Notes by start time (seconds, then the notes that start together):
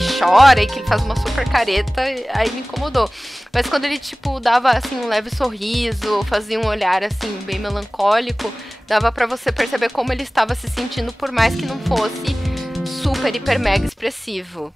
Already playing: F3 C4 D#4 G#4 C5
0.09 snare, clap, closed hi-hat, tambourine
0.28 closed hi-hat
0.39 F2 C6, open hi-hat, tambourine
0.57 kick, closed hi-hat
0.69 A#5, closed hi-hat, tambourine
0.87 G#2, closed hi-hat
0.98 G#1 G#5, kick, closed hi-hat, tambourine
1.16 G#1, kick, closed hi-hat
1.27 A#1 D#5, snare, clap, closed hi-hat, tambourine
1.46 C2, kick, closed hi-hat
1.58 open hi-hat, tambourine
1.76 C2, closed hi-hat
1.87 kick, closed hi-hat
2.06 closed hi-hat
2.17 closed hi-hat
2.35 kick, closed hi-hat
2.46 snare, clap, closed hi-hat
2.65 closed hi-hat
2.76 kick, snare, closed hi-hat
2.95 kick, closed hi-hat
3.06 closed hi-hat
3.25 closed hi-hat
3.36 closed hi-hat
3.54 kick, closed hi-hat
3.65 snare, clap, closed hi-hat
3.84 closed hi-hat
3.96 closed hi-hat
4.13 closed hi-hat
4.25 kick, closed hi-hat
4.43 closed hi-hat
4.55 closed hi-hat
4.73 kick, closed hi-hat
4.84 snare, clap, closed hi-hat
5.03 closed hi-hat
5.14 closed hi-hat
5.32 kick, closed hi-hat
5.44 closed hi-hat
5.63 closed hi-hat
5.74 kick, closed hi-hat
5.92 kick, closed hi-hat
6.03 snare, clap, closed hi-hat
6.22 kick, closed hi-hat
6.34 closed hi-hat
6.51 closed hi-hat
6.63 kick, closed hi-hat
6.81 closed hi-hat
6.93 closed hi-hat
7.11 kick, closed hi-hat
7.22 snare, clap, closed hi-hat
7.41 closed hi-hat
7.52 kick, snare, closed hi-hat
7.70 kick, closed hi-hat
7.82 closed hi-hat
8.00 closed hi-hat
8.11 closed hi-hat
8.29 kick, closed hi-hat
8.40 snare, clap, closed hi-hat
8.59 closed hi-hat
8.71 closed hi-hat
8.89 closed hi-hat
9.00 kick, closed hi-hat
9.18 closed hi-hat
9.30 closed hi-hat
9.48 kick, closed hi-hat
9.59 snare, clap, closed hi-hat
9.78 closed hi-hat
9.90 closed hi-hat
10.07 kick, closed hi-hat
10.19 closed hi-hat
10.37 closed hi-hat
10.49 kick, closed hi-hat
10.67 kick, closed hi-hat
10.78 snare, clap, closed hi-hat
10.97 kick, closed hi-hat
11.09 closed hi-hat
11.27 closed hi-hat
11.37 F2 D#3 F3 A3 C4 E4, kick, closed hi-hat, crash, tambourine
11.46 F4
11.57 closed hi-hat
11.68 A3, muted fingered electric bass stroke, closed hi-hat
11.86 F3, kick, closed hi-hat
11.97 snare, clap, closed hi-hat, tambourine
12.16 closed hi-hat
12.27 F2 C4, kick, snare, open hi-hat, tambourine
12.45 kick, closed hi-hat
12.57 muted fingered electric bass stroke, closed hi-hat, tambourine
12.75 F3, closed hi-hat
12.86 closed hi-hat, tambourine
13.04 F2, kick, closed hi-hat
13.15 C4, snare, clap, closed hi-hat, tambourine
13.34 closed hi-hat
13.41 C#4
13.46 G2 D4, open hi-hat, tambourine
13.64 F#1, closed hi-hat
13.76 G1 D3 F3 G3 A#3 F4, kick, closed hi-hat, tambourine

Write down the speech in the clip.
chora e que ele faz uma super careta, aí me incomodou. Mas quando ele, tipo, dava, assim, um leve sorriso, fazia um olhar, assim, bem melancólico, dava para você perceber como ele estava se sentindo, por mais que não fosse super, hiper, mega expressivo.